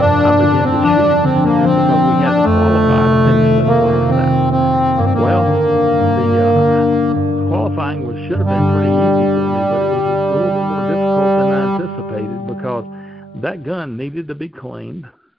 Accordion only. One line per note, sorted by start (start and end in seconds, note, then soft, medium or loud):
0.00 0.64 D4 medium
0.63 0.84 C4 medium
0.83 1.24 D4 medium
1.24 1.44 C4 medium
1.44 1.65 A#3 medium
1.63 2.26 C4 medium
2.24 2.45 D4 medium
2.44 3.69 A3 medium
3.67 4.10 A#3 medium
4.09 4.49 C4 medium
4.51 5.00 C4 medium
4.97 5.05 A#3 medium
5.04 5.13 C4 soft
5.14 7.12 A#3 medium
8.45 11.77 G3 medium